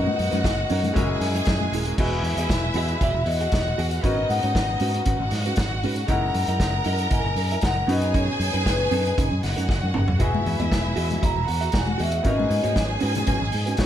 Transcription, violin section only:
0.00 0.93 F#4 medium
0.00 0.93 F#5 medium
0.96 1.96 G#4 medium
0.96 1.96 G#5 medium
1.98 3.24 E4 medium
1.98 3.24 E5 loud
3.26 4.02 F#4 medium
3.26 4.02 F#5 medium
4.03 5.04 D#4 medium
4.03 5.04 D#5 medium
5.06 6.07 F#4 medium
5.06 6.07 F#5 loud
6.08 7.85 A#4 medium
6.08 7.85 A#5 medium
7.88 9.39 G#4 loud
7.88 9.39 G#5 loud
9.43 10.18 F#4 medium
9.43 10.19 F#5 medium
10.20 11.45 E4 medium
10.20 11.45 E5 medium
11.47 12.23 F#4 medium
11.47 12.23 F#5 medium
12.25 13.86 G#4 medium
12.25 13.86 G#5 loud

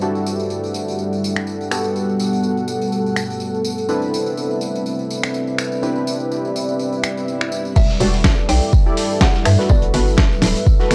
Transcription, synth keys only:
0.02 1.69 D4 medium
0.02 1.69 E4 medium
0.02 1.69 F#4 medium
0.02 1.69 G4 medium
0.02 1.69 A4 medium
1.71 3.86 B3 medium
1.71 3.86 F#4 medium
1.71 3.87 G4 medium
1.71 3.87 A4 medium
3.89 5.80 C4 medium
3.89 5.80 D4 medium
3.89 5.80 E4 medium
3.89 5.80 A4 medium
3.89 5.80 B4 medium
5.82 7.73 C4 medium
5.82 7.74 D4 medium
5.82 7.74 E4 medium
5.82 7.74 G4 medium
5.82 7.74 B4 medium
8.00 8.13 F#4 medium
8.00 8.13 G4 medium
8.00 8.13 A4 medium
8.00 8.13 D5 loud
8.86 9.43 E4 medium
8.86 9.43 G4 medium
8.86 9.43 A4 medium
8.86 9.43 D5 loud
9.59 9.91 F#4 medium
9.59 9.91 A4 medium
9.59 9.91 B4 medium
9.94 10.07 F#4 medium
9.94 10.07 A4 medium
9.94 10.07 B4 loud
10.80 10.95 F#4 medium
10.80 10.95 A4 medium
10.80 10.95 B4 loud

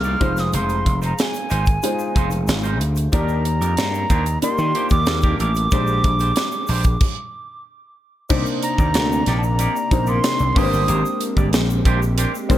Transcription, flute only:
0.00 0.41 F6 loud
0.40 0.55 D#6 medium
0.55 1.00 C6 medium
1.05 1.22 A#5 medium
1.21 2.82 G#5 medium
3.13 4.39 A#5 loud
4.43 4.88 C6 loud
4.92 5.36 D6 loud
5.41 7.63 D6 loud
8.63 9.33 A#5 medium
9.38 9.46 A5 medium
9.44 10.11 A#5 medium
10.09 10.59 C6 loud
10.58 11.22 D#6 loud

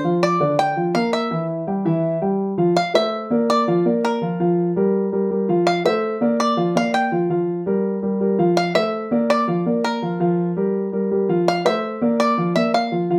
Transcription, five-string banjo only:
0.00 0.21 C5 medium
0.23 0.59 D5 medium
0.59 0.93 G5 loud
0.95 1.12 F5 medium
1.13 1.47 E5 medium
2.77 2.93 F5 loud
2.95 3.51 E5 loud
3.50 4.00 D5 loud
4.05 5.09 A#4 medium
5.67 5.85 F5 loud
5.86 6.36 E5 medium
6.40 6.77 D5 medium
6.77 6.93 F5 loud
6.94 7.99 G5 medium
8.57 8.74 F5 loud
8.75 9.30 E5 loud
9.30 9.80 D5 loud
9.84 10.89 A#4 medium
11.48 11.64 F5 loud
11.66 12.19 E5 loud
12.20 12.53 D5 loud
12.56 12.72 E5 medium
12.74 13.19 F5 medium

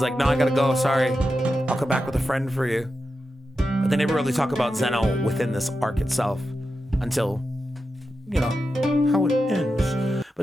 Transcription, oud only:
0.00 0.27 B3 medium
0.26 0.32 C4 medium
0.35 0.39 C4 medium
0.40 0.46 C4 medium
0.47 0.54 C4 soft
0.56 0.62 C4 medium
0.63 0.70 C4 soft
0.71 0.77 C4 medium
0.78 0.85 C4 soft
0.86 0.92 C4 soft
0.94 0.98 C4 soft
0.99 1.06 C4 medium
1.07 1.13 C4 soft
1.14 1.21 C4 medium
1.22 1.29 C4 soft
1.30 1.37 C4 medium
1.39 1.45 C4 medium
1.47 1.52 C4 medium
1.53 1.60 C4 soft
3.58 4.08 G3 medium
4.08 4.55 B3 loud
4.56 4.77 A3 medium
4.79 5.02 G3 medium
5.03 6.41 G3 medium
8.36 8.42 E4 medium
8.42 8.49 D4 medium
8.51 8.83 E4 medium
8.75 8.83 C4 medium
8.83 9.29 D4 medium
9.30 9.55 C4 medium
9.55 9.79 A3 medium
9.78 10.22 G3 medium

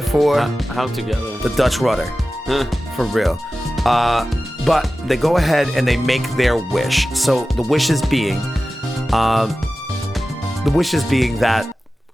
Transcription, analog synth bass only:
0.07 0.18 A#1 medium
0.34 0.44 A#2 medium
0.47 0.58 A#2 loud
0.60 0.71 A#1 medium
0.87 1.08 A#2 medium
1.13 1.24 D#2 medium
1.40 1.50 D#1 loud
1.53 1.64 D#1 loud
1.66 1.77 D#2 medium
1.93 2.04 D#1 loud
2.06 2.17 D#1 medium
2.19 2.30 D#2 medium
2.46 2.57 D#1 medium
2.59 2.70 D#1 loud
2.73 2.94 D#2 loud
2.99 3.10 D#1 medium
3.26 3.36 D#2 loud
3.52 3.63 D#1 loud
3.65 3.76 D#1 loud
3.79 3.90 D#2 medium
4.05 4.16 D#1 loud
4.18 4.29 D#1 medium
4.32 4.43 D#2 medium
4.58 4.69 D#1 medium
4.72 4.82 D#1 loud
4.84 5.06 D#2 loud
5.11 5.22 D#1 medium
5.38 5.49 C2 medium
5.64 5.75 C3 loud
5.78 5.89 C3 loud
5.90 6.01 C2 medium
6.18 6.28 C3 loud
6.31 6.42 C3 medium
6.44 6.55 C2 medium
6.71 6.81 C3 medium
6.84 6.95 C3 loud
6.97 7.19 C2 loud
7.24 7.35 C3 medium
7.50 7.61 C2 loud
7.77 7.88 C3 loud
7.90 8.01 C3 loud
8.04 8.14 C2 medium
8.30 8.41 C3 loud
8.43 8.54 C3 medium
8.56 8.67 C2 medium
8.83 8.94 C3 medium
8.96 9.07 C3 loud
9.09 9.31 C2 loud
9.36 9.47 C3 medium
9.63 9.74 G1 loud
9.89 10.00 G2 loud
10.02 10.13 G2 loud
10.16 10.27 G1 medium
10.42 10.53 G2 loud
10.56 10.66 G2 medium
10.68 10.79 G1 medium
10.95 11.06 G2 medium
11.09 11.19 G2 loud
11.22 11.43 G1 loud
11.49 11.59 G2 medium

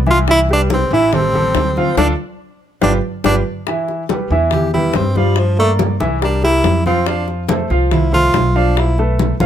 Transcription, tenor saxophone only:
0.10 0.19 F4 loud
0.31 0.40 E4 loud
0.53 0.62 D4 loud
0.73 0.92 C4 loud
0.93 1.15 E4 loud
1.14 1.97 C4 medium
1.97 2.08 D4 loud
2.83 2.93 D4 medium
3.25 3.35 D4 medium
4.53 4.72 G4 medium
4.74 4.97 E4 medium
4.95 5.18 C4 medium
5.17 5.40 G3 medium
5.39 5.59 F3 medium
5.60 5.72 A3 loud
6.24 6.43 D4 medium
6.44 6.83 E4 loud
6.86 7.09 C4 medium
7.07 7.28 D4 medium
7.92 8.12 E4 medium
8.14 8.58 F4 loud
8.56 8.80 D4 medium
8.79 8.99 E4 medium

